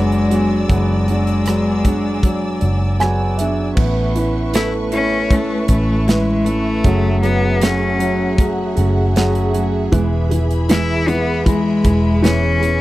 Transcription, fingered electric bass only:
0, 0, Header, 1, 2, 480
1, 0, Start_track
1, 0, Tempo, 769231
1, 434, Time_signature, 4, 2, 24, 8
1, 7989, End_track
2, 0, Start_track
2, 0, Title_t, "Fingered electric bass"
2, 0, Program_c, 0, 33
2, 0, Note_on_c, 0, 30, 73
2, 408, Note_off_c, 0, 30, 0
2, 433, Note_on_c, 0, 30, 72
2, 1609, Note_off_c, 0, 30, 0
2, 1636, Note_on_c, 0, 30, 69
2, 2330, Note_off_c, 0, 30, 0
2, 2351, Note_on_c, 0, 33, 79
2, 3528, Note_off_c, 0, 33, 0
2, 3550, Note_on_c, 0, 33, 81
2, 4247, Note_off_c, 0, 33, 0
2, 4272, Note_on_c, 0, 30, 91
2, 5448, Note_off_c, 0, 30, 0
2, 5476, Note_on_c, 0, 30, 73
2, 6170, Note_off_c, 0, 30, 0
2, 6194, Note_on_c, 0, 28, 105
2, 7369, Note_off_c, 0, 28, 0
2, 7391, Note_on_c, 0, 28, 95
2, 7989, Note_off_c, 0, 28, 0
2, 7989, End_track
0, 0, End_of_file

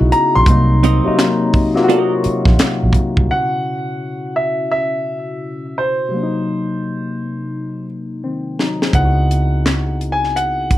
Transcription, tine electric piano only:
0, 0, Header, 1, 2, 480
1, 0, Start_track
1, 0, Tempo, 705882
1, 318, Time_signature, 4, 2, 24, 8
1, 7326, End_track
2, 0, Start_track
2, 0, Title_t, "Tine electric piano"
2, 0, Program_c, 0, 4
2, 0, Control_c, 0, 64, 127
2, 0, Note_on_c, 0, 49, 74
2, 0, Note_on_c, 0, 59, 72
2, 0, Note_on_c, 0, 63, 69
2, 0, Note_on_c, 0, 64, 71
2, 0, Note_on_c, 0, 66, 78
2, 145, Note_off_c, 0, 49, 0
2, 148, Note_off_c, 0, 59, 0
2, 152, Note_off_c, 0, 63, 0
2, 155, Note_off_c, 0, 64, 0
2, 157, Note_off_c, 0, 66, 0
2, 310, Note_on_c, 0, 48, 63
2, 317, Note_on_c, 0, 54, 63
2, 327, Control_c, 0, 64, 0
2, 327, Note_on_c, 0, 58, 62
2, 336, Note_on_c, 0, 63, 69
2, 440, Control_c, 0, 64, 127
2, 676, Note_off_c, 0, 48, 0
2, 680, Note_off_c, 0, 54, 0
2, 685, Note_off_c, 0, 58, 0
2, 689, Note_off_c, 0, 63, 0
2, 705, Note_on_c, 0, 48, 73
2, 713, Note_on_c, 0, 54, 74
2, 722, Note_on_c, 0, 58, 63
2, 730, Note_on_c, 0, 63, 80
2, 1147, Note_off_c, 0, 48, 0
2, 1150, Note_off_c, 0, 54, 0
2, 1155, Note_off_c, 0, 58, 0
2, 1159, Note_off_c, 0, 63, 0
2, 1183, Note_on_c, 0, 48, 78
2, 1192, Note_on_c, 0, 54, 80
2, 1201, Note_on_c, 0, 58, 86
2, 1208, Note_on_c, 0, 65, 79
2, 1231, Note_off_c, 0, 65, 0
2, 1251, Note_on_c, 0, 66, 96
2, 2065, Note_off_c, 0, 48, 0
2, 2069, Note_off_c, 0, 54, 0
2, 2073, Note_off_c, 0, 58, 0
2, 2099, Note_off_c, 0, 66, 0
2, 2218, Note_on_c, 0, 49, 45
2, 2230, Note_on_c, 0, 47, 47
2, 2244, Note_on_c, 0, 61, 47
2, 2246, Control_c, 0, 64, 0
2, 2257, Note_on_c, 0, 64, 43
2, 2269, Note_on_c, 0, 66, 56
2, 2351, Control_c, 0, 64, 127
2, 4121, Note_off_c, 0, 49, 0
2, 4127, Note_off_c, 0, 47, 0
2, 4134, Note_off_c, 0, 61, 0
2, 4137, Note_on_c, 0, 48, 48
2, 4140, Note_off_c, 0, 64, 0
2, 4146, Note_off_c, 0, 66, 0
2, 4155, Note_on_c, 0, 54, 49
2, 4167, Control_c, 0, 64, 0
2, 4175, Note_on_c, 0, 58, 46
2, 4191, Note_on_c, 0, 62, 42
2, 4231, Note_off_c, 0, 62, 0
2, 4235, Note_on_c, 0, 63, 53
2, 4294, Control_c, 0, 64, 127
2, 5569, Note_off_c, 0, 54, 0
2, 5579, Note_off_c, 0, 58, 0
2, 5602, Note_on_c, 0, 60, 51
2, 5608, Note_on_c, 0, 51, 44
2, 5609, Note_off_c, 0, 63, 0
2, 5828, Note_off_c, 0, 60, 0
2, 5831, Note_off_c, 0, 51, 0
2, 5844, Note_on_c, 0, 63, 59
2, 5848, Note_on_c, 0, 54, 45
2, 5987, Note_off_c, 0, 63, 0
2, 5988, Note_off_c, 0, 54, 0
2, 5999, Note_on_c, 0, 68, 52
2, 6003, Note_on_c, 0, 60, 40
2, 6040, Note_off_c, 0, 48, 0
2, 6060, Note_on_c, 0, 49, 46
2, 6073, Note_on_c, 0, 59, 49
2, 6086, Note_on_c, 0, 63, 47
2, 6087, Control_c, 0, 64, 0
2, 6099, Note_on_c, 0, 64, 46
2, 6111, Note_on_c, 0, 65, 43
2, 6151, Note_off_c, 0, 65, 0
2, 6156, Note_on_c, 0, 66, 58
2, 6219, Control_c, 0, 64, 127
2, 6223, Note_off_c, 0, 68, 0
2, 6225, Note_off_c, 0, 60, 0
2, 7326, Note_off_c, 0, 49, 0
2, 7326, Note_off_c, 0, 59, 0
2, 7326, Note_off_c, 0, 63, 0
2, 7326, Note_off_c, 0, 64, 0
2, 7326, Note_off_c, 0, 66, 0
2, 7326, End_track
0, 0, End_of_file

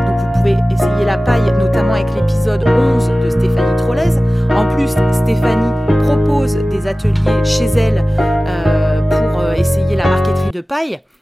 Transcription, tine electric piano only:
0, 0, Header, 1, 2, 480
1, 0, Start_track
1, 0, Tempo, 923077
1, 1383, Time_signature, 4, 2, 24, 8
1, 5463, End_track
2, 0, Start_track
2, 0, Title_t, "Tine electric piano"
2, 0, Program_c, 0, 4
2, 0, Note_on_c, 0, 77, 76
2, 414, Note_on_c, 0, 75, 70
2, 431, Note_off_c, 0, 77, 0
2, 758, Note_off_c, 0, 75, 0
2, 769, Note_on_c, 0, 73, 74
2, 1129, Note_on_c, 0, 72, 65
2, 1147, Note_off_c, 0, 73, 0
2, 1359, Note_off_c, 0, 72, 0
2, 1367, Note_on_c, 0, 70, 62
2, 1604, Note_off_c, 0, 70, 0
2, 1610, Note_on_c, 0, 70, 62
2, 2556, Note_off_c, 0, 70, 0
2, 3058, Note_on_c, 0, 68, 85
2, 3520, Note_off_c, 0, 68, 0
2, 3777, Note_on_c, 0, 72, 76
2, 4256, Note_on_c, 0, 77, 86
2, 4274, Note_off_c, 0, 72, 0
2, 4365, Note_off_c, 0, 77, 0
2, 4502, Note_on_c, 0, 75, 76
2, 4733, Note_off_c, 0, 75, 0
2, 4739, Note_on_c, 0, 75, 72
2, 4964, Note_off_c, 0, 75, 0
2, 4981, Note_on_c, 0, 73, 63
2, 5463, Note_off_c, 0, 73, 0
2, 5463, End_track
0, 0, End_of_file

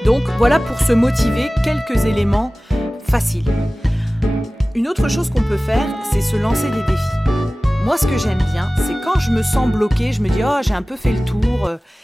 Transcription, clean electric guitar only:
0, 0, Header, 1, 2, 480
1, 0, Start_track
1, 0, Tempo, 758534
1, 30, Time_signature, 4, 2, 24, 8
1, 7385, End_track
2, 0, Start_track
2, 0, Title_t, "Clean electric guitar"
2, 0, Program_c, 0, 27
2, 271, Note_on_c, 0, 54, 81
2, 276, Note_on_c, 0, 57, 78
2, 279, Note_on_c, 0, 62, 84
2, 363, Note_off_c, 0, 54, 0
2, 365, Note_off_c, 0, 57, 0
2, 367, Note_off_c, 0, 62, 0
2, 750, Note_on_c, 0, 54, 92
2, 755, Note_on_c, 0, 57, 101
2, 760, Note_on_c, 0, 62, 96
2, 843, Note_off_c, 0, 54, 0
2, 845, Note_off_c, 0, 57, 0
2, 848, Note_off_c, 0, 62, 0
2, 1228, Note_on_c, 0, 54, 85
2, 1235, Note_on_c, 0, 57, 90
2, 1238, Note_on_c, 0, 62, 79
2, 1323, Note_off_c, 0, 54, 0
2, 1326, Note_off_c, 0, 57, 0
2, 1327, Note_off_c, 0, 62, 0
2, 1711, Note_on_c, 0, 54, 85
2, 1715, Note_on_c, 0, 57, 93
2, 1719, Note_on_c, 0, 62, 100
2, 1804, Note_off_c, 0, 54, 0
2, 1806, Note_off_c, 0, 57, 0
2, 1808, Note_off_c, 0, 62, 0
2, 2189, Note_on_c, 0, 56, 82
2, 2196, Note_on_c, 0, 61, 99
2, 2199, Note_on_c, 0, 64, 99
2, 2284, Note_off_c, 0, 56, 0
2, 2287, Note_off_c, 0, 61, 0
2, 2289, Note_off_c, 0, 64, 0
2, 2673, Note_on_c, 0, 56, 87
2, 2679, Note_on_c, 0, 61, 92
2, 2683, Note_on_c, 0, 64, 102
2, 2766, Note_off_c, 0, 56, 0
2, 2769, Note_off_c, 0, 61, 0
2, 2771, Note_off_c, 0, 64, 0
2, 3151, Note_on_c, 0, 56, 91
2, 3156, Note_on_c, 0, 61, 94
2, 3160, Note_on_c, 0, 64, 90
2, 3245, Note_off_c, 0, 56, 0
2, 3247, Note_off_c, 0, 61, 0
2, 3249, Note_off_c, 0, 64, 0
2, 3633, Note_on_c, 0, 56, 85
2, 3638, Note_on_c, 0, 61, 92
2, 3644, Note_on_c, 0, 64, 97
2, 3726, Note_off_c, 0, 56, 0
2, 3728, Note_off_c, 0, 61, 0
2, 3731, Note_off_c, 0, 64, 0
2, 4113, Note_on_c, 0, 59, 92
2, 4119, Note_on_c, 0, 62, 97
2, 4121, Note_on_c, 0, 66, 106
2, 4206, Note_off_c, 0, 59, 0
2, 4208, Note_off_c, 0, 62, 0
2, 4210, Note_off_c, 0, 66, 0
2, 4592, Note_on_c, 0, 59, 85
2, 4597, Note_on_c, 0, 62, 89
2, 4601, Note_on_c, 0, 66, 99
2, 4685, Note_off_c, 0, 59, 0
2, 4688, Note_off_c, 0, 62, 0
2, 4690, Note_off_c, 0, 66, 0
2, 5073, Note_on_c, 0, 59, 76
2, 5078, Note_on_c, 0, 62, 81
2, 5083, Note_on_c, 0, 66, 93
2, 5166, Note_off_c, 0, 59, 0
2, 5168, Note_off_c, 0, 62, 0
2, 5170, Note_off_c, 0, 66, 0
2, 5553, Note_on_c, 0, 59, 90
2, 5557, Note_on_c, 0, 62, 90
2, 5562, Note_on_c, 0, 66, 97
2, 5645, Note_off_c, 0, 59, 0
2, 5647, Note_off_c, 0, 62, 0
2, 5650, Note_off_c, 0, 66, 0
2, 6032, Note_on_c, 0, 57, 85
2, 6037, Note_on_c, 0, 64, 86
2, 6041, Note_on_c, 0, 66, 85
2, 6124, Note_off_c, 0, 57, 0
2, 6127, Note_off_c, 0, 64, 0
2, 6129, Note_off_c, 0, 66, 0
2, 6512, Note_on_c, 0, 57, 81
2, 6517, Note_on_c, 0, 64, 94
2, 6523, Note_on_c, 0, 66, 99
2, 6604, Note_off_c, 0, 57, 0
2, 6606, Note_off_c, 0, 64, 0
2, 6610, Note_off_c, 0, 66, 0
2, 6989, Note_on_c, 0, 57, 76
2, 6996, Note_on_c, 0, 64, 77
2, 7000, Note_on_c, 0, 66, 84
2, 7082, Note_off_c, 0, 57, 0
2, 7086, Note_off_c, 0, 64, 0
2, 7088, Note_off_c, 0, 66, 0
2, 7385, End_track
0, 0, End_of_file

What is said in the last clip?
Donc voilà pour se motiver quelques éléments faciles. Une autre chose qu'on peut faire, c'est se lancer des défis. Moi, ce que j'aime bien, c'est quand je me sens bloqué, je me dis oh j'ai un peu fait le tour, euh,